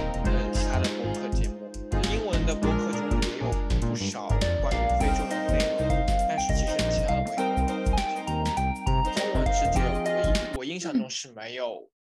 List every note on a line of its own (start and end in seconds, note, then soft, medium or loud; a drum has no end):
0.00 0.16 C4 medium
0.00 0.16 D#4 medium
0.00 0.16 A#4 medium
0.00 0.13 D#5 medium
0.00 0.27 F5 medium
0.00 0.27 G5 medium
0.00 0.27 A#5 medium
0.00 0.27 C6 medium
0.14 0.23 E1 medium
0.14 0.42 D#5 medium
0.14 closed hi-hat medium
0.24 0.39 F1 loud
0.24 2.29 G#3 medium
0.24 2.29 D#4 medium
0.24 0.46 D#4 medium
0.24 0.46 F4 medium
0.24 2.29 F4 medium
0.24 0.46 G#4 medium
0.24 2.30 C5 medium
0.24 kick loud
0.24 closed hi-hat medium
0.55 0.62 F2 soft
0.55 0.75 D#4 medium
0.55 0.75 F4 medium
0.55 0.76 G#4 medium
0.55 kick medium
0.55 closed hi-hat medium
0.73 0.82 F2 loud
0.73 closed hi-hat soft
0.84 snare loud
0.84 closed hi-hat medium
1.02 1.12 G#1 medium
1.02 1.17 D#4 medium
1.02 1.18 F4 medium
1.02 1.18 G#4 medium
1.15 closed hi-hat medium
1.32 1.41 G#1 loud
1.32 kick medium
1.32 closed hi-hat soft
1.44 closed hi-hat medium
1.74 1.81 G1 soft
1.74 closed hi-hat medium
1.92 2.01 G1 medium
1.92 2.07 D#4 medium
1.92 2.07 F4 medium
1.92 2.07 G#4 medium
1.92 kick medium
1.92 closed hi-hat medium
2.03 2.17 G#1 loud
2.03 snare loud
2.03 closed hi-hat medium
2.32 2.47 A1 medium
2.32 2.61 G#3 medium
2.32 2.63 D#4 medium
2.32 2.62 F4 medium
2.32 2.63 D#5 medium
2.32 kick medium
2.32 snare medium
2.32 closed hi-hat medium
2.52 closed hi-hat soft
2.62 2.77 A#1 loud
2.62 4.96 G#3 medium
2.62 2.83 D4 medium
2.62 4.96 D4 medium
2.62 4.97 F4 medium
2.62 2.83 G#4 medium
2.62 2.72 G#4 medium
2.62 2.83 A#4 loud
2.62 closed hi-hat medium
2.71 5.01 A#4 medium
2.92 3.00 A#2 soft
2.92 3.13 D4 medium
2.92 3.13 G#4 medium
2.92 3.13 A#4 medium
2.92 closed hi-hat medium
3.11 3.19 A#2 medium
3.11 kick medium
3.11 closed hi-hat medium
3.22 snare loud
3.22 closed hi-hat medium
3.40 3.49 A#1 medium
3.40 3.55 D4 medium
3.40 3.55 G#4 medium
3.40 3.56 A#4 medium
3.52 kick medium
3.52 closed hi-hat medium
3.70 3.79 A#1 medium
3.70 kick medium
3.70 snare medium
3.70 closed hi-hat soft
3.82 3.96 A#2 loud
3.82 closed hi-hat medium
4.00 4.09 G2 medium
4.12 closed hi-hat medium
4.30 4.39 G#2 medium
4.30 4.44 D4 medium
4.30 4.45 G#4 medium
4.30 4.45 A#4 medium
4.30 kick medium
4.30 closed hi-hat medium
4.41 4.55 F2 loud
4.41 4.73 D5 medium
4.41 snare loud
4.41 closed hi-hat medium
4.59 kick medium
4.71 4.85 A#1 loud
4.71 4.91 D4 medium
4.71 4.91 G#4 medium
4.71 4.92 A#4 medium
4.71 5.03 F5 loud
4.71 snare medium
4.71 closed hi-hat medium
4.89 4.98 B1 medium
4.89 closed hi-hat soft
4.99 5.14 C2 loud
4.99 7.34 G3 medium
4.99 7.34 C4 medium
4.99 5.21 D#4 medium
4.99 7.34 D#4 medium
4.99 5.09 A4 medium
4.99 5.21 A#4 medium
4.99 5.21 C5 medium
4.99 5.33 G5 loud
4.99 kick loud
4.99 closed hi-hat medium
4.99 crash loud
4.99 shaker medium
5.08 7.38 A#4 medium
5.19 shaker medium
5.30 5.50 D#4 medium
5.30 5.51 A#4 medium
5.30 5.51 C5 medium
5.30 5.91 D#5 medium
5.30 closed hi-hat medium
5.30 shaker medium
5.48 5.57 D#2 medium
5.48 kick medium
5.48 closed hi-hat medium
5.48 shaker soft
5.60 5.68 C2 soft
5.60 snare loud
5.60 closed hi-hat medium
5.60 shaker medium
5.78 6.01 C2 loud
5.78 5.93 D#4 medium
5.78 5.93 A#4 medium
5.78 5.93 C5 medium
5.78 shaker medium
5.90 6.39 F5 loud
5.90 kick medium
5.90 closed hi-hat medium
5.90 shaker soft
6.08 kick loud
6.08 snare medium
6.08 closed hi-hat soft
6.08 shaker medium
6.19 closed hi-hat medium
6.19 shaker medium
6.38 6.43 C2 soft
6.38 6.51 G5 medium
6.38 shaker soft
6.49 6.63 C2 medium
6.49 7.10 D#5 medium
6.49 kick medium
6.49 closed hi-hat medium
6.67 6.82 D#4 medium
6.67 6.82 A#4 medium
6.67 6.82 C5 medium
6.67 closed hi-hat medium
6.67 shaker soft
6.79 7.01 A#1 loud
6.79 snare loud
6.79 closed hi-hat medium
6.79 shaker medium
6.97 kick medium
6.97 shaker soft
7.08 7.22 C2 loud
7.08 7.39 F5 loud
7.08 closed hi-hat medium
7.27 closed hi-hat medium
7.27 shaker soft
7.37 9.71 G3 medium
7.37 9.72 C4 medium
7.37 7.58 D#4 medium
7.37 9.72 D#4 medium
7.37 7.58 A#4 medium
7.37 9.72 A#4 medium
7.37 7.59 C5 loud
7.37 7.92 G5 loud
7.37 closed hi-hat medium
7.37 shaker medium
7.57 7.65 C2 loud
7.57 shaker medium
7.67 7.88 D#4 medium
7.67 7.88 A#4 medium
7.67 7.88 C5 medium
7.67 closed hi-hat medium
7.67 shaker soft
7.86 7.95 C2 medium
7.86 kick medium
7.86 closed hi-hat medium
7.86 shaker medium
7.93 7.99 G#5 medium
7.98 8.29 G5 loud
7.98 snare loud
7.98 closed hi-hat medium
7.98 shaker medium
8.15 8.30 D#4 medium
8.15 8.30 A#4 medium
8.15 8.31 C5 medium
8.15 shaker soft
8.27 8.50 D#2 medium
8.27 8.57 A#5 loud
8.27 closed hi-hat medium
8.27 shaker soft
8.45 snare medium
8.45 closed hi-hat soft
8.45 shaker medium
8.57 8.71 C2 medium
8.57 8.88 G5 loud
8.57 closed hi-hat medium
8.57 shaker medium
8.76 shaker soft
8.86 9.00 C3 loud
8.86 9.18 A#5 loud
8.86 kick loud
8.86 closed hi-hat medium
9.04 9.19 D#4 medium
9.04 9.20 A#4 medium
9.04 9.20 C5 medium
9.04 closed hi-hat medium
9.04 shaker soft
9.16 9.48 D#5 medium
9.16 snare loud
9.16 closed hi-hat medium
9.16 shaker medium
9.34 9.43 C3 medium
9.34 kick medium
9.34 shaker soft
9.46 9.66 D#4 medium
9.46 9.66 A#4 medium
9.46 9.67 C5 medium
9.46 9.77 F5 loud
9.46 kick medium
9.46 closed hi-hat medium
9.64 9.73 E1 medium
9.64 closed hi-hat medium
9.64 shaker soft
9.74 9.89 F1 loud
9.74 10.56 F3 medium
9.74 10.56 C4 medium
9.74 10.56 D#4 medium
9.74 9.96 F4 medium
9.74 9.84 G4 medium
9.74 9.96 G#4 medium
9.74 9.96 D#5 loud
9.74 10.07 G5 loud
9.74 kick loud
9.74 closed hi-hat medium
9.74 shaker medium
9.83 10.56 G#4 medium
9.94 shaker medium
10.05 10.26 F4 medium
10.05 10.26 G#4 medium
10.05 10.26 D#5 medium
10.05 10.56 D#5 loud
10.05 closed hi-hat medium
10.05 shaker medium
10.24 10.32 A#1 medium
10.24 kick medium
10.24 closed hi-hat medium
10.24 shaker medium
10.35 10.43 G#1 soft
10.35 snare loud
10.35 closed hi-hat medium
10.35 shaker medium
10.53 10.56 F4 medium